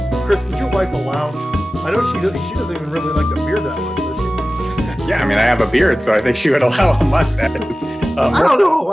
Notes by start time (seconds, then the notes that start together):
Already playing: B1 E5
0.11 B2 B3 B4, high bongo, high conga, low timbale, short guiro
0.32 F#5, high bongo, high conga, high timbale, long guiro, claves
0.52 D#3 D#4 F#4 F#5, high bongo, high conga, high timbale
0.72 B2 B3 B4, high bongo, high conga, high timbale, short guiro, claves
0.92 B2 D#3 D#4 F#4, high bongo, high conga, short guiro
1.12 B2 B3 B4 A#5, high bongo, high conga, high timbale, long guiro
1.33 D#3 D#4 F#4 C#6, high conga
1.53 F2, high bongo, low bongo, high conga, high timbale, short guiro, claves
1.74 D#3 D#4 F4 C#6, high bongo, high conga, short guiro
1.94 B2 B3 B4 D#6, high bongo, high conga, high timbale, long guiro
2.14 D#3 D#4 F4 C#6, high bongo, high conga, high timbale, claves
2.35 B5, high bongo, high conga, short guiro
2.54 E2 D3 D4 E4, high bongo, high conga, short guiro
2.75 high bongo, high conga, high timbale, long guiro
2.95 D3 D4 E4 D6, high conga, high timbale, claves
3.16 D#2, high bongo, low bongo, high conga, low timbale, short guiro
3.36 D#3 D#4 D#5 B5, high bongo, high conga, high timbale, short guiro
3.56 high bongo, high conga, high timbale, long guiro, claves
3.76 F#3 F#4 A#4, high bongo, high conga, high timbale
3.96 D#3 D#4 D#5, high bongo, high conga, high timbale, short guiro, claves
4.17 A#1 F#3 F#4 A#4 C#6, high bongo, high conga, short guiro
4.38 D#3 D#4 D#5, high bongo, high conga, high timbale, long guiro
4.58 F#3 F#4 A#4, high conga
4.77 A#1 A#5, high bongo, low bongo, high conga, high timbale, low timbale, short guiro, claves
4.98 E3 E4 G#4 A#5, high bongo, high conga, short guiro
5.18 C#3 C#4 C#5 G#5, high bongo, high conga, high timbale, long guiro
5.38 E3 E4 G#4 F#5, high bongo, high conga, high timbale, claves
5.59 F#5, high bongo, high conga, short guiro
5.78 D#2 G3 G4 A#4 E5, high bongo, high conga, short guiro
5.99 D#5
6.20 G3 G4 A#4
6.60 B2 B3 B4
6.80 G#1 G#5, high bongo, high conga, high timbale, long guiro, claves
7.01 D#3 D#4 F#4, high conga, high timbale
7.20 A#5, high bongo, high conga, high timbale, low timbale, short guiro, claves
7.41 D#2 D#3 D#4 F#4 A#5, high bongo, high conga, short guiro
7.62 high bongo, high conga, high timbale, long guiro
7.81 D#3 D#4 F#4, high bongo, high conga
8.02 D#2, high bongo, low bongo, high conga, high timbale, low timbale, short guiro, claves
8.17 F5
8.22 A#2 A#3 A#4 F#5, high bongo, high conga, high timbale, short guiro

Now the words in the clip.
Chris, would your wife allow? I know she she doesn't even really like the beard that much, does she? Yeah, I mean, I have a beard, so I think she would allow a mustache. Uh, I don't know.